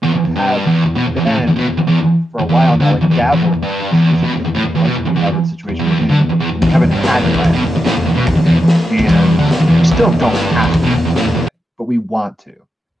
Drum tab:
HH |----------------|----------------|----------------|----------------|
SD |----------------|----------------|----------------|----------------|
BD |----------------|----------------|----------------|----------------|

HH |o---o---o---o---|o---o---o---o---|o---o---o---o---|
SD |----o-------o---|----o--o----o---|----o-------o---|
BD |o------oo-------|o------oo-------|o------oo-------|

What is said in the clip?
have been for a while now, like dabbling with this. Like I said, because the luxury we have of the situation we're in, we haven't had to buy a house. And we still don't have to right away, but we want to.